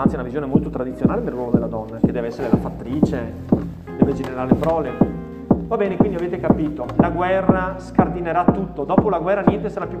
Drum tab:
BD |o-o-o-o-|o-o-o-o-|o-o-o-o-|o-o-o-o-|

BD |o-o-o-o-|